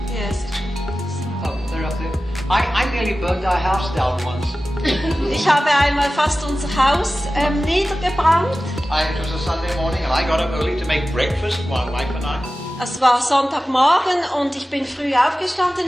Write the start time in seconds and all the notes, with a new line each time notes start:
Already playing: F#1 C#3 F#3 G#3 A#3 F4 G#4 A#4 F5 G#5, downlifter
0.08 closed hi-hat
0.31 F#1 F#4, kick, closed hi-hat
0.53 G#5, clap, closed hi-hat
0.76 A#5, closed hi-hat
0.88 F#2, cross-stick
0.99 F4, closed hi-hat
1.22 G#3, closed hi-hat
1.45 A1 A3 B3 C#4 E4 B4 B5, kick, closed hi-hat
1.68 closed hi-hat
1.91 closed hi-hat
2.13 A1 G#4, kick, closed hi-hat
2.37 clap, closed hi-hat
2.60 A1, kick, closed hi-hat
2.82 C#4, closed hi-hat
3.05 A3, closed hi-hat
3.28 A#1 F3 A#3 F4 G#4 A#4 G#5, kick, closed hi-hat
3.51 closed hi-hat
3.74 B1, closed hi-hat
3.97 F2 A#4, kick, closed hi-hat
4.20 G#5, clap, closed hi-hat
4.43 A#1 A#5, kick, closed hi-hat
4.54 cross-stick
4.65 G#4, closed hi-hat
4.77 cross-stick
4.88 A#3, closed hi-hat
5.11 G#1 D#3 F#3 G#3 B3 F#4 G#4 B4 F#5 B5, kick, closed hi-hat
5.34 D#3, closed hi-hat
5.57 closed hi-hat
5.80 G#1 G#4, kick, closed hi-hat
6.03 clap, closed hi-hat
6.26 G#1, kick, closed hi-hat
6.49 F#4, closed hi-hat
6.60 F#1
6.71 G#3, closed hi-hat
6.94 F#1 C#3 G#3 A#3 A#4 F5 G#5, kick, closed hi-hat
7.18 closed hi-hat
7.40 closed hi-hat
7.63 F#1 F#4, kick, closed hi-hat
7.86 G#5, clap, closed hi-hat
8.09 A#5, closed hi-hat
8.21 F#2, cross-stick
8.31 F4, closed hi-hat
8.54 G#3, closed hi-hat
8.77 A1 A3 B3 E4 B4 C#5 B5, kick, closed hi-hat
9.01 closed hi-hat
9.24 closed hi-hat
9.46 A1 G#4, kick, closed hi-hat
9.70 clap, closed hi-hat
9.92 A1, kick, closed hi-hat
10.15 C#4, closed hi-hat
10.38 A3, closed hi-hat
10.61 A#1 F3 G#3 A#3 F4 A#4 G#5, kick, closed hi-hat
10.84 closed hi-hat
11.07 B1, closed hi-hat
11.30 F2 A#4, kick, closed hi-hat
11.52 G#5, clap, closed hi-hat
11.76 A#1 A#5, kick, closed hi-hat
11.87 cross-stick
11.98 G#4, closed hi-hat
12.10 cross-stick
12.21 A#3, closed hi-hat
12.44 D#3 F#3 G#3 B3 F#4 B4 G#5 B5, downlifter